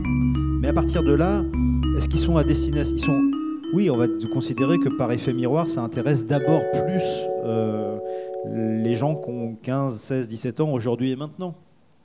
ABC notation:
X:1
M:5/8
L:1/8
Q:1/4=93
K:F#dor
V:1 name="Vibraphone"
B, D E E E | B, D E E E | C D E E E | C D E E E |
[FAcf]4- [FAcf]- | [FAcf]4- [FAcf] |]
V:2 name="Upright bass" clef=bass
C,,4- C,, | C,,4- C,, | z4 z | z4 z |
z4 z | z4 z |]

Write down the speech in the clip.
Mais à partir de là, est-ce qu'ils sont à destination Ils sont, oui, on va considérer que par effet miroir, ça intéresse d'abord plus les gens qui ont 15, 16, 17 ans aujourd'hui et maintenant.